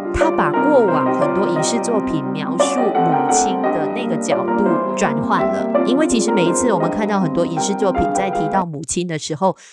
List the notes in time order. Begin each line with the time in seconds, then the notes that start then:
Already playing: B1 G3 D4 F4 G4 G#4 D5 D#5 F5
0.05 F4
0.21 G3 F4 D5
0.39 D4
0.54 C2 D#4 A#4
0.74 G3
0.88 C4 D#4 C5
1.06 D#4 G4 D#5
1.21 G3 F4 D5
1.42 C4
1.56 G4 D#5
1.75 G3
1.92 C4
2.10 D#4
2.26 G3
2.45 C4
2.60 F#2 F#4 D5
2.78 A3 G4 D#5
2.95 C4 A4 F#5
3.12 D4 A#4 G5
3.29 A3 A4 F#5
3.48 C4
3.64 G2 G4 D#5
3.82 G3
3.99 A#3
4.16 D4
4.32 G3 F4 D5
4.48 A#3 D4 A#4
4.66 E2 E4 C5
4.85 G3
5.05 A#3
5.22 C4
5.38 G3 G4 E5
5.59 A#3
5.75 F2 F4 D5
5.95 F3
6.12 G#3
6.28 C4 D4 A#4
6.46 F3 D#4 C5
6.65 G#3
6.80 G2 G4 D#5
7.02 G3
7.20 C4
7.40 D#4
7.57 G3 A#4 G5
7.79 C4
7.95 G2 G#4 F5
8.15 D3 B4 G5
8.33 G#3 G#4 F5
8.54 B3 G4 D#5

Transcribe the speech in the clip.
他把过往很多影视作品描述母亲的那个角度转换了，因为其实每一次我们看到很多影视作品在提到母亲的时候，